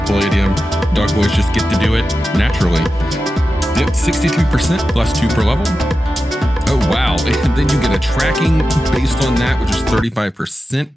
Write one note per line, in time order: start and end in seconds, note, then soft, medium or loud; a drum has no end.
0.00 7.39 D3 medium
0.00 3.32 G3 medium
0.00 0.31 A3 medium
0.00 3.33 B3 medium
0.00 0.97 D4 medium
0.00 1.19 D4 medium
0.00 1.12 E4 medium
0.00 1.19 E4 medium
0.00 5.36 E4 medium
0.00 0.27 F#4 medium
0.00 1.19 G4 medium
0.00 1.19 D5 loud
0.06 0.18 D2 medium
0.06 shaker medium
0.21 1.22 G4 medium
0.21 shaker medium
0.31 0.57 A3 medium
0.31 kick loud
0.31 shaker soft
0.46 0.67 E2 medium
0.46 cross-stick medium
0.57 0.71 A3 medium
0.57 high conga loud
0.57 shaker medium
0.71 0.80 E2 loud
0.71 1.33 A3 medium
0.71 shaker medium
0.82 kick loud
0.82 cross-stick loud
0.82 shaker soft
0.96 1.30 E2 medium
0.96 1.98 D4 medium
0.96 low conga loud
1.08 high conga medium
1.08 shaker medium
1.22 1.33 D4 medium
1.22 1.33 E4 medium
1.22 1.33 G4 medium
1.22 2.24 G4 medium
1.22 1.33 B4 medium
1.22 low conga loud
1.22 shaker medium
1.33 1.69 E2 loud
1.33 1.73 A3 medium
1.33 kick loud
1.33 shaker soft
1.58 3.15 E4 medium
1.58 shaker medium
1.73 2.07 E2 loud
1.73 2.35 A3 medium
1.73 1.95 D4 loud
1.73 1.95 E4 medium
1.73 1.95 G4 medium
1.73 1.95 B4 loud
1.73 low conga medium
1.73 shaker medium
1.83 kick loud
1.83 cross-stick loud
1.83 high conga loud
1.83 shaker soft
1.99 2.05 D4 medium
1.99 3.00 D4 medium
1.99 2.05 E4 medium
1.99 2.05 G4 medium
1.99 2.05 B4 medium
2.09 2.22 D2 loud
2.09 shaker medium
2.24 3.25 G4 medium
2.24 shaker medium
2.35 2.60 A3 medium
2.35 kick loud
2.35 low conga loud
2.35 shaker soft
2.49 2.58 E2 medium
2.49 cross-stick medium
2.60 2.75 A3 medium
2.60 kick medium
2.60 high conga loud
2.60 shaker medium
2.75 3.02 B1 loud
2.75 3.36 A3 medium
2.75 3.09 D4 medium
2.75 3.09 E4 medium
2.75 3.09 G4 medium
2.75 3.09 B4 medium
2.75 shaker medium
2.86 kick loud
2.86 cross-stick loud
2.86 high conga medium
2.86 shaker soft
3.00 3.09 E2 loud
3.00 4.02 D4 medium
3.00 high conga loud
3.11 3.73 D4 medium
3.11 3.73 E4 medium
3.11 3.73 F#4 medium
3.11 3.73 C5 loud
3.11 high conga medium
3.11 shaker medium
3.26 4.33 G4 medium
3.26 shaker medium
3.36 3.73 D2 loud
3.36 7.39 F#3 medium
3.36 3.76 A3 medium
3.36 7.39 C4 medium
3.36 kick loud
3.36 shaker soft
3.51 djembe bass medium
3.62 5.19 E4 medium
3.62 open hi-hat medium
3.62 djembe slap medium
3.62 shaker medium
3.76 4.10 D2 loud
3.76 4.38 A3 medium
3.76 3.87 D4 medium
3.76 3.87 E4 medium
3.76 3.87 F#4 medium
3.76 3.87 C5 medium
3.76 djembe slap medium
3.76 djembe tone medium
3.76 shaker medium
3.87 kick loud
3.87 cross-stick loud
3.87 high conga medium
3.87 shaker soft
4.02 5.26 D4 medium
4.02 5.04 D4 medium
4.02 5.26 E4 medium
4.02 5.26 F#4 medium
4.02 5.26 D5 loud
4.13 4.25 C2 loud
4.13 open hi-hat medium
4.13 shaker medium
4.27 5.29 F#4 medium
4.27 shaker soft
4.38 4.63 A3 medium
4.38 kick loud
4.38 shaker soft
4.53 4.73 D2 medium
4.53 cross-stick medium
4.64 4.78 A3 medium
4.64 open hi-hat medium
4.64 high conga loud
4.64 djembe bass medium
4.64 shaker medium
4.78 4.87 D2 medium
4.78 5.40 A3 medium
4.78 djembe slap medium
4.78 djembe tone medium
4.78 shaker medium
4.89 kick loud
4.89 cross-stick loud
4.89 shaker soft
5.04 5.37 D2 medium
5.04 6.05 D4 medium
5.04 low conga medium
5.15 open hi-hat medium
5.15 high conga medium
5.15 shaker medium
5.29 5.40 D4 medium
5.29 5.40 E4 medium
5.29 5.40 F#4 medium
5.29 6.31 F#4 medium
5.29 5.40 C5 medium
5.29 low conga medium
5.29 shaker medium
5.40 5.76 D2 loud
5.40 5.80 A3 medium
5.40 7.41 D4 medium
5.40 kick loud
5.40 shaker soft
5.55 djembe bass medium
5.65 7.22 E4 medium
5.65 open hi-hat medium
5.65 shaker medium
5.80 6.13 D2 loud
5.80 6.41 A3 medium
5.80 6.02 D4 loud
5.80 6.02 E4 medium
5.80 6.02 F#4 medium
5.80 6.02 C5 loud
5.80 djembe slap loud
5.80 djembe tone medium
5.80 low conga medium
5.80 shaker soft
5.91 kick loud
5.91 cross-stick loud
5.91 high conga loud
5.91 shaker soft
6.05 6.12 D4 medium
6.05 7.07 D4 medium
6.05 6.12 E4 medium
6.05 6.12 F#4 medium
6.05 6.12 C5 medium
6.16 6.28 C2 loud
6.16 open hi-hat medium
6.16 shaker medium
6.31 7.32 F#4 medium
6.31 shaker soft
6.42 6.67 A3 medium
6.42 kick loud
6.42 low conga medium
6.42 shaker soft
6.56 6.77 D2 medium
6.56 cross-stick medium
6.67 6.81 A3 medium
6.67 kick medium
6.67 open hi-hat medium
6.67 high conga loud
6.67 djembe tone medium
6.67 shaker medium
6.81 6.91 D2 loud
6.81 7.43 A3 medium
6.81 7.15 D4 medium
6.81 7.15 E4 medium
6.81 7.15 F#4 medium
6.81 7.15 C5 medium
6.81 djembe slap loud
6.81 djembe tone medium
6.81 shaker medium
6.92 kick loud
6.92 cross-stick loud
6.92 djembe tone medium
6.92 high conga medium
6.92 shaker soft
7.07 7.41 D2 medium
7.07 8.09 D4 medium
7.07 high conga loud
7.18 7.80 C4 medium
7.18 7.80 G4 medium
7.18 7.80 A4 medium
7.18 7.80 B4 loud
7.18 open hi-hat medium
7.18 high conga medium
7.18 shaker medium
7.33 8.41 F#4 medium
7.33 djembe slap loud
7.33 shaker medium
7.43 7.80 A1 loud
7.43 10.03 C3 medium
7.43 7.83 A3 medium
7.43 10.03 A3 medium
7.43 10.03 G4 medium
7.43 kick loud
7.43 shaker soft
7.59 djembe bass loud
7.69 9.25 E4 medium
7.69 open hi-hat medium
7.69 djembe slap medium
7.69 shaker medium
7.83 8.17 A1 loud
7.83 8.45 A3 medium
7.83 7.94 C4 medium
7.83 7.94 G4 medium
7.83 7.94 A4 medium
7.83 7.94 B4 medium
7.83 djembe slap loud
7.83 djembe tone medium
7.83 shaker medium
7.94 kick loud
7.94 cross-stick loud
7.94 high conga loud
7.94 shaker soft
8.09 9.33 C4 medium
8.09 9.10 D4 medium
8.09 9.33 G4 medium
8.09 9.33 A4 medium
8.09 9.33 C5 loud
8.20 8.32 G1 loud
8.20 open hi-hat medium
8.20 shaker medium
8.35 9.36 G4 medium
8.35 shaker soft
8.45 8.70 A3 medium
8.45 kick loud
8.45 shaker soft
8.60 8.80 A1 medium
8.60 cross-stick medium
8.70 8.85 A3 medium
8.70 open hi-hat medium
8.70 high conga medium
8.70 djembe bass medium
8.70 shaker medium
8.85 8.94 A1 loud
8.85 9.46 A3 medium
8.85 djembe slap loud
8.85 djembe tone medium
8.85 shaker medium
8.96 kick loud
8.96 cross-stick loud
8.96 shaker soft
9.10 9.44 A1 medium
9.10 10.03 D4 medium
9.10 low conga loud
9.21 open hi-hat medium
9.21 high conga medium
9.21 shaker medium
9.36 9.47 C4 medium
9.36 10.03 G4 medium
9.36 9.47 G4 medium
9.36 9.47 A4 medium
9.36 9.47 B4 medium
9.36 low conga loud
9.36 shaker soft
9.47 9.83 A1 loud
9.47 9.86 A3 medium
9.47 kick loud
9.47 shaker soft
9.61 djembe bass loud
9.72 10.03 E4 medium
9.72 open hi-hat medium
9.72 djembe slap medium
9.72 shaker medium
9.87 10.03 A1 loud
9.87 10.03 A3 medium
9.87 10.03 C4 loud
9.87 10.03 G4 medium
9.87 10.03 A4 medium
9.87 10.03 B4 loud
9.87 djembe slap loud
9.87 djembe tone medium
9.87 low conga medium
9.87 shaker medium
9.97 kick loud
9.97 cross-stick loud
9.97 high conga medium
9.97 shaker soft